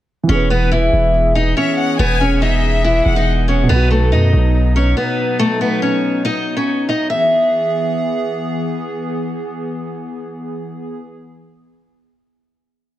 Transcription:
0.23 E3 B3
0.29 E1 E3 B3 C#4 G#4 C#5
0.35 B4
0.50 B3 B4
0.72 E3 E4
0.93 E1
1.35 D#4 D#5
1.57 C#4 C#5 E5
1.78 F#5
1.99 E1 B3 B4 G#5
2.21 C#4 C#5
2.42 D#4 D#5 E5
2.84 E3 E4
3.05 E1 F#5
3.16 D#4 D#5
3.48 C#4 C#5
3.63 B2 B3
3.69 B1 F#3 B3 D#4 B4
3.75 F#4
3.91 A3 A4
4.12 F#2 D#4 D#5
4.33 B1
4.76 C#4 C#5
4.97 B3 B4
5.39 A3 A4
5.61 B3 B4
5.82 C#4 C#5
6.25 D#4 D#5
6.57 C#4 C#5
6.89 D#4 D#5
7.10 E3 B3 G#4 E5

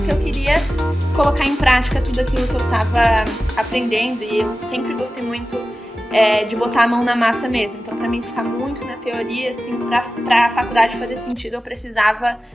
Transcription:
0.02 tambourine
0.11 F1 D#4 F4 G4 A#4, kick, closed hi-hat, tambourine
0.25 tambourine
0.33 open hi-hat
0.46 F1, cross-stick, closed hi-hat, tambourine
0.56 snare, tambourine
0.69 D#4 F4 G4 A#4, kick, tambourine
0.78 F2 D#4 F4 G4 A#4, open hi-hat
0.92 tambourine
1.01 closed hi-hat, tambourine
1.15 F1 D#4 F4 G4 A#4, tambourine
1.23 D#4 F4 G4 A#4, kick, open hi-hat
1.37 closed hi-hat, tambourine
1.45 snare, closed hi-hat, tambourine
1.60 F1, kick, tambourine
1.69 cross-stick, open hi-hat
1.82 tambourine
1.91 F1 D#4 F4 G4 A#4, kick, closed hi-hat, tambourine
2.06 tambourine
2.14 open hi-hat
2.27 F1, cross-stick, closed hi-hat, tambourine
2.36 snare, tambourine
2.50 D#4 F4 G4 A#4, kick, tambourine
2.59 F2 D#4 F4 G4 A#4, open hi-hat
2.73 tambourine
2.81 closed hi-hat, tambourine
2.95 F1 D#4 F4 G4 A#4, tambourine
3.04 D#4 F4 G4 A#4, kick, open hi-hat
3.17 closed hi-hat, tambourine
3.26 snare, closed hi-hat, tambourine
3.40 F1, kick, tambourine
3.49 cross-stick, open hi-hat
3.63 tambourine
3.72 A#3 F4 G4 A4
3.94 F4
4.30 A#3 F4 G4 A4
4.39 A#3 F4 G4 A4
4.62 F4
4.76 A#3 F4 G4 A4
4.84 A#3 F4 G4 A4
4.98 G4
5.21 A#4
5.52 A#3 F4 G4 A4
5.97 A4
6.11 A#3 F4 G4 A4
6.20 A#3 F4 G4 A4
6.33 A#4
6.56 A#3 F4 G4 A4
6.65 A#3 F4 G4 A4
7.01 A#4
7.32 A#3 D#4 F4 G4
7.55 G4
7.91 A#3 D#4 F4 G4
8.00 A#3 D#4 F4 G4
8.23 G4
8.36 A#3 D#4 F4 G4
8.45 A#3 D#4 F4 G4
8.59 A4
8.82 C5
9.13 A#3 D#4 F4 G4 A4
9.58 A#4
9.72 A#3 D#4 F4 G4
9.81 A#3 D#4 F4 G4
9.94 C5
10.17 A#3 D#4 F4 G4
10.26 A#3 D#4 F4 A4
10.62 G4
10.71 A#3 D#4 F4 G4
10.93 A#3 F4 G4 A4, tambourine
11.08 tambourine
11.16 F4

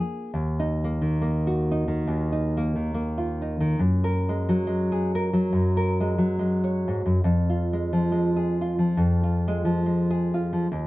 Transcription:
Already playing: F2 F3 A#3 D4 G#4
0.34 D#2
0.60 D#4
0.84 A#3
1.01 D#3
1.21 A#3
1.47 F#4
1.71 D#4
1.88 D#3
2.07 D#2
2.32 D#4
2.57 A#3
2.76 D#3
2.94 A#3
3.18 F4
3.42 D#4
3.60 D#3
3.79 F#2
4.04 A#4
4.29 G#3
4.49 F#3
4.67 G#3
4.92 G#4
5.15 A#4
5.33 F#3
5.53 F#2
5.77 A#4
6.00 G#3
6.18 F#3
6.39 G#3
6.64 C#5
6.88 G#2
7.06 F#2
7.24 F2
7.50 F4
7.73 G#3
7.93 F3
8.12 G#3
8.36 G#4
8.61 F4
8.79 F3
8.97 F2
9.24 F4
9.48 G#3
9.65 F3
9.86 G#3
10.10 G#4
10.34 F4
10.53 F3
10.72 D#2

